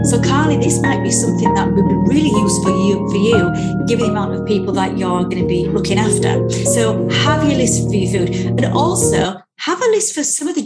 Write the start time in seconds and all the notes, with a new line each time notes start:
Already playing: D#1 D#2 A#2 G#5 G#6
0.04 C#4
0.24 F4
0.45 A#4
0.65 F4
0.84 C#4 A#5 A#6
1.05 A#3
1.26 F3
1.45 D#1 D#2 A#4 A#5
1.66 F3
1.86 C#4
2.05 F4
2.25 G#4
2.34 C5 C6
2.45 F4
2.65 C#4 C#5 C#6
2.89 G#3
3.11 F3
3.33 D#1 D#2 F5 F6
3.58 F#3
3.80 C#4
4.01 F#4 D#5 D#6
4.26 A#4
4.51 F#4
4.73 C#4
4.95 A#3
5.18 F#3
5.40 D#2 A#4
5.57 F#3
5.74 A#3 F4
5.89 A#2 F#4
6.03 F#3 G#4
6.20 A#2 A#4
6.34 A#3 F4 C5
6.51 F#3
6.66 A#2 C#5
6.82 F#3
6.98 A#3 F4
7.13 A#2
7.27 D#2 D#5
7.43 F#3
7.56 A#3 F4
7.71 A#2
7.86 F#3
8.01 A#2
8.16 A#3 F4
8.31 F#3
8.45 A#2
8.60 F#3
8.73 A#3 F4
8.88 A#2
9.01 D#2 A#4
9.18 G#3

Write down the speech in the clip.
So, Carly, this might be something that would be really useful for you for you, given the amount of people that you're going to be looking after. So, Mm. have your list for your food, and also have a list for some of the